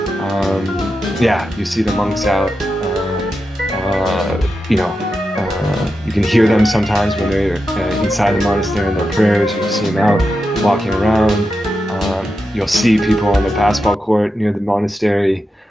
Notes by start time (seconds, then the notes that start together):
0.06 G2 F3 A#3 C#4 G4, kick, ride
0.29 ride
0.42 F2 F3 A#3 C#4, kick, hi-hat pedal, ride
0.66 F4, ride
0.78 C2 E4, kick, snare, ride
1.02 G4, snare, ride
1.13 E2 E3 A#3 C#4, hi-hat pedal
1.39 ride
1.50 F2, kick, ride
1.75 ride
1.87 A#1 D#3 G#3 C4 D#4, kick, hi-hat pedal, ride
2.11 ride
2.23 C2 C5, kick, ride
2.47 A#4, ride
2.59 G#1 D#3 G#3 C4 G#4, kick, hi-hat pedal, ride
2.83 ride
2.95 F#1 A4, kick, ride
3.18 E3 A3 C#4, ride
3.31 C#2, kick, hi-hat pedal, ride
3.55 ride
3.59 B4
3.69 B1 C#5, kick, ride
3.92 B4, ride
4.04 D#2, snare, hi-hat pedal
4.18 snare
4.27 E3 G#3 D#4 F#4, floor tom
4.41 E2, kick, crash
4.64 ride
4.77 G#2 F#4, kick, hi-hat pedal, ride
5.00 E3 G#3 D#4 F#4, ride
5.12 F#2 D#5, kick, ride
5.35 C#5, ride
5.45 A#4 B4
5.50 E2, kick, hi-hat pedal, ride
5.61 D#2, snare
5.73 B1, snare, ride
5.86 D#2, kick, ride
6.10 ride
6.22 F2 A#4, kick, hi-hat pedal, ride
6.45 F#3 C4 F4, ride
6.58 C2 F#5, kick, ride
6.83 F5, ride
6.94 D#2 D#5, kick, hi-hat pedal, ride
7.18 F3 C4 D#4, ride
7.31 C#2, kick, ride
7.56 ride
7.67 C2 D#4, kick, hi-hat pedal, ride
7.91 snare, ride
8.02 A#1 C5, kick, ride
8.26 F3 G#3 D4 A#4, ride
8.39 D2 G#4, kick, hi-hat pedal, ride
8.63 F4, ride
8.75 D#2 F#4, kick, ride
8.97 D#3 A#3 C#4 F#4 G#4, ride
9.11 F#2 A#4, kick, hi-hat pedal, ride
9.35 C5, ride
9.46 G#2, snare
9.61 snare
9.70 F#3 C4 D#4, snare
9.82 C3, hi-hat pedal, high tom
9.96 A4, high tom
10.06 C3 A#4, high tom
10.19 C#3 F3 A#3 D#4, kick, crash
10.43 G#4, ride
10.54 A#2 F3 A#3 D#4, kick, snare, hi-hat pedal, ride
10.79 ride
10.89 D#2 F4, kick, ride
11.13 G#4, ride
11.28 F2, kick, snare, hi-hat pedal, ride
11.51 A#4, ride
11.64 F#2 F#3 A3 E4 G#4 A4, kick, ride
11.88 ride
12.01 E2, kick, snare, hi-hat pedal, ride
12.22 E2 F#3 A3 D#4, ride
12.37 B1, kick, ride
12.61 B1, ride
12.74 A1, kick, snare, hi-hat pedal, ride
12.98 G#4, ride
13.11 G#1, kick, ride
13.34 F#4, kick, ride
13.46 C#2, hi-hat pedal
13.68 E3 G#3 C#4 D#4, ride
13.83 E2 D#4, kick, ride